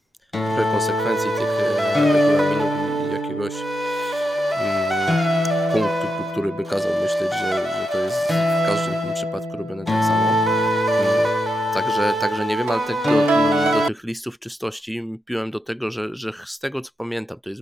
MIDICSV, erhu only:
0, 0, Header, 1, 2, 480
1, 0, Start_track
1, 0, Tempo, 811908
1, 209, Time_signature, 2, 2, 24, 8
1, 1168, Tempo, 781250
1, 3088, Tempo, 803213
1, 5488, Tempo, 778210
1, 6928, Tempo, 806452
1, 8377, End_track
2, 0, Start_track
2, 0, Title_t, "Erhu"
2, 0, Program_c, 0, 110
2, 226, Note_on_c, 0, 69, 63
2, 587, Note_on_c, 0, 71, 67
2, 596, Note_off_c, 0, 69, 0
2, 812, Note_on_c, 0, 74, 73
2, 821, Note_off_c, 0, 71, 0
2, 1056, Note_on_c, 0, 76, 78
2, 1065, Note_off_c, 0, 74, 0
2, 1175, Note_on_c, 0, 74, 88
2, 1184, Note_off_c, 0, 76, 0
2, 1425, Note_on_c, 0, 71, 73
2, 1434, Note_off_c, 0, 74, 0
2, 1548, Note_on_c, 0, 69, 62
2, 1558, Note_off_c, 0, 71, 0
2, 1902, Note_off_c, 0, 69, 0
2, 2142, Note_on_c, 0, 71, 65
2, 2488, Note_on_c, 0, 74, 71
2, 2497, Note_off_c, 0, 71, 0
2, 2729, Note_on_c, 0, 76, 80
2, 2738, Note_off_c, 0, 74, 0
2, 2968, Note_on_c, 0, 78, 78
2, 2977, Note_off_c, 0, 76, 0
2, 3093, Note_on_c, 0, 76, 77
2, 3102, Note_off_c, 0, 78, 0
2, 3329, Note_on_c, 0, 74, 73
2, 3338, Note_off_c, 0, 76, 0
2, 3443, Note_off_c, 0, 74, 0
2, 3446, Note_on_c, 0, 71, 61
2, 3786, Note_off_c, 0, 71, 0
2, 4036, Note_on_c, 0, 74, 71
2, 4410, Note_on_c, 0, 78, 76
2, 4419, Note_off_c, 0, 74, 0
2, 4534, Note_on_c, 0, 76, 72
2, 4542, Note_off_c, 0, 78, 0
2, 4564, Note_on_c, 0, 74, 57
2, 4573, Note_off_c, 0, 76, 0
2, 4614, Note_on_c, 0, 76, 73
2, 4622, Note_off_c, 0, 74, 0
2, 4765, Note_off_c, 0, 76, 0
2, 4769, Note_on_c, 0, 74, 64
2, 4881, Note_off_c, 0, 74, 0
2, 4885, Note_on_c, 0, 74, 71
2, 5004, Note_on_c, 0, 76, 76
2, 5013, Note_off_c, 0, 74, 0
2, 5485, Note_off_c, 0, 76, 0
2, 5961, Note_on_c, 0, 69, 84
2, 6320, Note_on_c, 0, 71, 77
2, 6329, Note_off_c, 0, 69, 0
2, 6572, Note_on_c, 0, 74, 90
2, 6581, Note_off_c, 0, 71, 0
2, 6681, Note_off_c, 0, 74, 0
2, 6685, Note_on_c, 0, 74, 82
2, 6802, Note_on_c, 0, 71, 74
2, 6812, Note_off_c, 0, 74, 0
2, 6936, Note_on_c, 0, 69, 71
2, 6945, Note_off_c, 0, 71, 0
2, 7654, Note_off_c, 0, 69, 0
2, 7678, Note_on_c, 0, 71, 63
2, 7915, Note_on_c, 0, 74, 75
2, 7924, Note_off_c, 0, 71, 0
2, 8037, Note_on_c, 0, 76, 68
2, 8046, Note_off_c, 0, 74, 0
2, 8159, Note_on_c, 0, 78, 81
2, 8168, Note_off_c, 0, 76, 0
2, 8281, Note_on_c, 0, 76, 74
2, 8290, Note_off_c, 0, 78, 0
2, 8377, Note_off_c, 0, 76, 0
2, 8377, End_track
0, 0, End_of_file